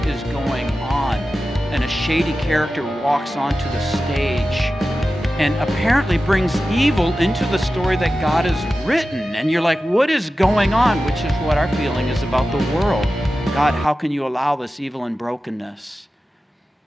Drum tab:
CC |--------|--------|x-------|--------|
RD |--------|--------|--------|--------|
HH |xxxxxxxx|xxxx----|-xxxxxxo|xxxxxxxo|
SD |--o---o-|--o-----|--o---o-|--o---o-|
BD |o--ooo-o|o--o----|o--ooo-o|o--ooo--|

CC |--------|x-------|x-------|--------|
RD |--------|--------|-xxxxxxx|xxxxxxxx|
HH |xxxxxxxo|--------|--------|--------|
SD |--o---o-|--------|--o---o-|--o---o-|
BD |o--ooo-o|o-------|oo-ooo--|oo-ooo--|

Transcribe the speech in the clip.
is going on? And a shady character walks onto the stage and apparently brings evil into the story that God has written. And you're like what is going on? Which is what our feeling is about the world. God how can you allow this evil and brokenness?